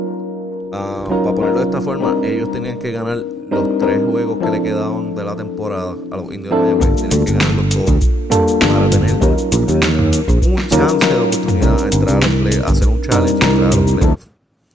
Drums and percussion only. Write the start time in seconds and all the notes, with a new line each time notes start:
6.81 kick, cabasa
6.98 cabasa
7.11 closed hi-hat, cabasa
7.27 cabasa
7.41 snare, cabasa
7.71 closed hi-hat, cabasa
7.87 kick, cabasa
8.01 kick, cabasa
8.32 closed hi-hat, mid tom, cabasa
8.48 cabasa
8.62 snare, cabasa
8.92 closed hi-hat, mid tom, cabasa
9.08 cabasa
9.22 kick, cabasa
9.38 cabasa
9.52 closed hi-hat, cabasa
9.69 cabasa
9.83 snare, cabasa
9.99 mid tom
10.13 closed hi-hat, cabasa
10.28 kick, cabasa
10.42 kick, cabasa
10.58 snare
10.72 closed hi-hat, cabasa
10.89 cabasa
11.02 snare, cabasa
11.32 closed hi-hat, cabasa
11.48 mid tom, cabasa
11.62 kick, cabasa
11.78 cabasa
11.92 closed hi-hat, cabasa
12.08 cabasa
12.22 snare, cabasa
12.52 closed hi-hat, cabasa
12.68 kick, cabasa
12.82 kick, cabasa
13.12 closed hi-hat, mid tom, cabasa
13.27 cabasa
13.42 snare, cabasa
13.72 closed hi-hat, mid tom, cabasa
13.88 cabasa
14.01 kick, cabasa